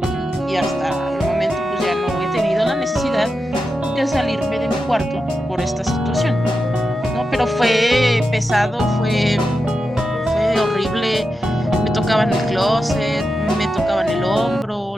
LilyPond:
<<
  \new Staff \with { instrumentName = "Tenor saxophone" } { \time 5/4 \key ges \mixolydian \tempo 4 = 103 r8 des'4. fes'8 ges'8 aes'8 ges'8 fes'8 ees'8 | des'8 ces'8 des'2.~ des'8 r8 | r8 ees'4. ges'8 aes'8 bes'8 aes'8 r4 | r8 b4. dis'8 e'8 gis'8 ges'8 r4 |
r8 bes4. des'8 ees'8 ges'8 fes'8 ees'8 des'8 | }
  \new Staff \with { instrumentName = "Clean electric guitar" } { \time 5/4 \key ges \mixolydian ges'4 ees'8 fes'8 ees'8 ees'4 des'8 ees'8 ges'8 | fes'4 des'8 fes'8 ees'8 ees'4 des'8 ees'8 ges'8 | ges'4 ees'8 ges'8 ees'8 ees'4 des'8 ees'8 ges'8 | gis'4 e'8 gis'8 e'8 e'4 des'8 dis'8 ges'8 |
ges'4 ees'8 fes'8 ees'8 ees'4 des'8 ees'8 ges'8 | }
  \new Staff \with { instrumentName = "Grand piano" } { \clef bass \time 5/4 \key ges \mixolydian r1 r4 | r1 r4 | <des ges bes>1~ <des ges bes>4 | <b, gis e'>1~ <b, gis e'>8 <b, e gis>8 |
<bes, ees aes>1 <bes, ees aes>4 | }
  \new Staff \with { instrumentName = "Upright bass" } { \clef bass \time 5/4 \key ges \mixolydian ees,8 des,4. ees,8 ees,4 des,4. | ees,2 ees,8 ees,4 ees,4 ees,8 | ees,8 bes,,4. ees,8 ees,4 bes,,4. | dis,2 dis,8 dis,4 dis,4 dis,8 |
ees,8 des,4. ees,8 ees,4 des,4. | }
  \new DrumStaff \with { instrumentName = "Drums" } \drummode { \time 5/4 <hh bd>8 hh8 <hh sn>8 hh8 <hh bd sn>8 hh8 <hh sn>8 <hh bd>8 hh8 hh8 | <hh bd>8 hh8 <hh sn>8 hh8 <hh sn>8 hh8 <hh sn>8 <hh bd>8 hh8 <hh sn>8 | <hh bd>8 hh8 <hh sn>8 hh8 <hh bd sn>8 hh8 <hh sn>8 <hh bd>8 hh8 hh8 | <hh bd>8 hh8 <hh sn>8 hh8 <hh bd sn>8 hh8 <hh sn>8 <hh bd>8 hh8 hh8 |
<hh bd>8 hh8 <hh sn>8 hh8 <hh bd>8 hh8 <hh sn>8 <hh bd>8 hh8 hh8 | }
>>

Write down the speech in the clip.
y, y hasta el momento, pues ya no he tenido la necesidad de salirme de mi cuarto por esta situación. ¿no? Pero fue pesado, fue fue horrible. Me tocaban el closet, me tocaban el hombro,